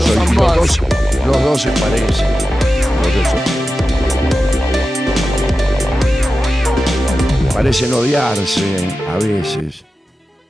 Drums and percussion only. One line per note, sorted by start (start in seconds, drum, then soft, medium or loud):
0.06 snare loud
0.06 ride medium
0.27 closed hi-hat medium
0.39 kick loud
0.48 ride soft
0.70 kick medium
0.70 closed hi-hat medium
0.91 kick loud
0.91 ride medium
1.12 closed hi-hat medium
1.33 ride soft
1.55 closed hi-hat medium
1.76 snare loud
1.76 ride medium
1.97 closed hi-hat medium
2.09 kick loud
2.19 ride soft
2.40 closed hi-hat medium
2.61 kick loud
2.61 ride medium
2.82 closed hi-hat medium
3.04 ride soft
3.25 closed hi-hat medium
3.46 snare loud
3.46 ride medium
3.68 closed hi-hat medium
3.79 kick loud
3.89 ride soft
4.10 closed hi-hat medium
4.31 kick loud
4.31 ride medium
4.53 closed hi-hat medium
4.74 ride soft
4.95 closed hi-hat medium
5.16 snare loud
5.16 ride medium
5.38 closed hi-hat medium
5.49 kick loud
5.59 ride soft
5.80 closed hi-hat medium
6.01 kick loud
6.01 ride medium
6.23 closed hi-hat medium
6.44 ride soft
6.65 closed hi-hat medium
6.87 snare loud
6.87 ride medium
7.08 closed hi-hat medium
7.08 high tom medium
7.19 kick loud
7.19 closed hi-hat soft
7.19 high tom medium
7.29 mid tom medium
7.29 ride soft
7.41 mid tom medium
7.50 kick medium
7.50 closed hi-hat medium
7.62 mid tom medium
7.93 closed hi-hat medium
8.36 closed hi-hat medium
8.57 snare loud
8.78 closed hi-hat medium
8.90 closed hi-hat soft
9.21 closed hi-hat medium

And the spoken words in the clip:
soy, y los dos los dos se parecen, los dos se parecen, ¿no? Eh, parecen odiarse a veces,